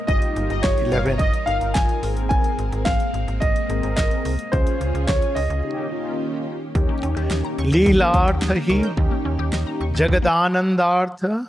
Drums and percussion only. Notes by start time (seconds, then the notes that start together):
0.08 kick, closed hi-hat
0.22 closed hi-hat
0.36 closed hi-hat
0.50 closed hi-hat
0.64 kick, snare, closed hi-hat
0.78 closed hi-hat
0.92 closed hi-hat
1.06 closed hi-hat
1.19 kick, closed hi-hat
1.34 closed hi-hat
1.47 closed hi-hat
1.61 closed hi-hat
1.75 kick, snare, clap, closed hi-hat
1.89 closed hi-hat
2.03 open hi-hat
2.17 closed hi-hat
2.31 kick, closed hi-hat
2.44 closed hi-hat
2.59 closed hi-hat
2.73 closed hi-hat
2.86 kick, snare, closed hi-hat
3.00 closed hi-hat
3.14 closed hi-hat
3.28 closed hi-hat
3.42 kick, closed hi-hat
3.56 closed hi-hat
3.70 closed hi-hat
3.83 closed hi-hat
3.97 kick, snare, clap, closed hi-hat
4.11 closed hi-hat
4.25 open hi-hat
4.39 closed hi-hat
4.53 kick, closed hi-hat
4.67 closed hi-hat
4.81 closed hi-hat
4.95 closed hi-hat
5.08 kick, snare, closed hi-hat
5.22 closed hi-hat
5.37 open hi-hat
5.50 closed hi-hat
6.75 kick, closed hi-hat
7.03 closed hi-hat
7.17 closed hi-hat
7.31 snare, closed hi-hat
7.59 closed hi-hat
7.72 closed hi-hat
7.86 kick, closed hi-hat
8.14 kick, closed hi-hat
8.28 closed hi-hat
8.42 snare, closed hi-hat
8.70 closed hi-hat
8.83 closed hi-hat
8.97 kick
9.53 snare
10.08 kick